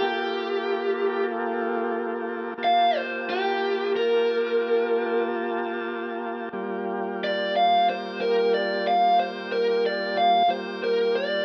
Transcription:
Already playing: tonewheel organ A#3 F4 G4 A4
0.00 lead electric guitar G4
2.58 tonewheel organ A#3 F4 G4 A5
2.64 lead electric guitar F5
2.97 lead electric guitar C5
3.30 lead electric guitar G4
3.96 lead electric guitar A#4
6.53 tonewheel organ G3 A#3 F4 G4
7.24 lead electric guitar D5
7.56 lead electric guitar F5
7.89 lead electric guitar C5
8.21 lead electric guitar A#4
8.54 lead electric guitar D5
8.87 lead electric guitar F5
9.20 lead electric guitar C5
9.52 lead electric guitar A#4
9.86 lead electric guitar D5
10.17 lead electric guitar F5
10.48 tonewheel organ G3 A#3 F4 G4, lead electric guitar C5
10.84 lead electric guitar A#4
11.15 lead electric guitar D5

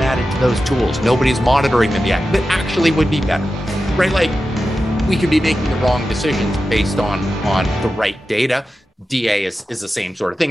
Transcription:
Already playing: overdriven electric guitar G2 D3 G3 B3 D4 G4 A4, tonewheel organ G3 D4 B4
0.02 kick
0.13 picked electric bass G1, overdriven electric guitar G2 D3 G3 B3 D4 G4 B4, mid tom
0.35 picked electric bass B1, floor tom
0.48 snare
0.56 picked electric bass D1, overdriven electric guitar D2 A2 D3 A3 F#4 C5, kick, open hi-hat
0.80 picked electric bass D1, kick
1.01 picked electric bass D1, overdriven electric guitar A4, snare, open hi-hat
1.24 picked electric bass D1, overdriven electric guitar A4, kick
1.45 picked electric bass D1, kick, open hi-hat
1.66 picked electric bass D1, overdriven electric guitar D2 A2 D3 A3 F4 F#4
1.89 picked electric bass D1, overdriven electric guitar D2 A2 D3 A3 F4 F#4, snare, open hi-hat
2.12 picked electric bass A1, overdriven electric guitar D2 A2 D3 A3 D4 F#4, kick
2.33 picked electric bass G1, overdriven electric guitar G2 D3 G3 B3 D4 G4, kick, open hi-hat
2.56 picked electric bass G1, kick
2.78 picked electric bass G1, snare, open hi-hat
3.00 picked electric bass G1, kick
3.22 picked electric bass G1, kick, open hi-hat
3.44 picked electric bass G1, overdriven electric guitar G2 D3 G3 B3 D4 G4
3.66 picked electric bass G1, overdriven electric guitar G2 D3 G3 B3 D4 G4, snare, open hi-hat
3.88 picked electric bass C#2, overdriven electric guitar G2 D3 G3 B3 D4 G4, kick
4.10 picked electric bass D1, overdriven electric guitar D2 A2 D3 A3 F#4, tonewheel organ F#3 D4 A4, kick, open hi-hat
4.33 picked electric bass D1, kick
4.55 picked electric bass D1, snare, open hi-hat
4.77 picked electric bass D1, kick
4.99 picked electric bass D1, kick, open hi-hat
5.20 picked electric bass D1, overdriven electric guitar D2 A2 D3 A3 F#4
5.42 picked electric bass D1, overdriven electric guitar D2 A2 D3 A3 F#4, snare, open hi-hat
5.64 picked electric bass F#1, overdriven electric guitar D2 A2 D3 A3 F#4, kick
5.86 picked electric bass G1, overdriven electric guitar G2 D3 G3 B3 D4 G4, tonewheel organ G3 D4 B4, kick, open hi-hat
6.10 picked electric bass G1, kick
6.32 picked electric bass G1, snare, open hi-hat
6.54 picked electric bass G1, kick
6.76 picked electric bass G1, kick, open hi-hat
6.98 picked electric bass G1, overdriven electric guitar G2 D3 G3 B3 D4 G4
7.20 picked electric bass G1, overdriven electric guitar G2 D3 G3 B3 D4 G4, snare
7.42 picked electric bass E1, overdriven electric guitar G2 D3 G3 B3 D4 G4, snare
7.54 floor tom
7.65 picked electric bass D1, overdriven electric guitar D2 A2 D3 A3 D4 F#4, tonewheel organ F#3 D4 A4, kick, crash

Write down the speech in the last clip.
added to those tools. Nobody's monitoring them yet. That actually would be better, right? Like we could be making the wrong decisions based on on the right data. DA is, is the same sort of thing.